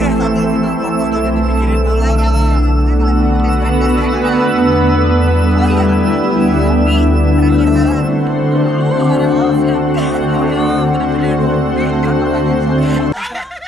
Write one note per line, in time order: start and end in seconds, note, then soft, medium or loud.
0.00 0.73 A1 medium
0.00 0.78 E3 medium
0.00 4.42 A3 medium
0.00 8.22 A3 medium
0.00 0.80 C4 medium
0.00 0.78 G4 medium
0.00 8.22 A4 medium
0.00 0.80 C5 medium
0.00 8.11 E6 medium
0.78 4.37 B1 medium
0.78 13.12 D3 medium
2.09 6.25 B3 medium
2.24 5.14 F#4 medium
2.42 6.26 B4 medium
4.42 6.21 E2 medium
4.58 6.26 G3 medium
4.71 7.00 E4 medium
6.26 8.08 D2 medium
6.37 13.12 A3 medium
7.07 13.12 C4 medium
7.07 13.12 F#4 medium
7.07 13.12 C5 medium
8.12 13.12 D2 medium
8.12 13.12 E6 medium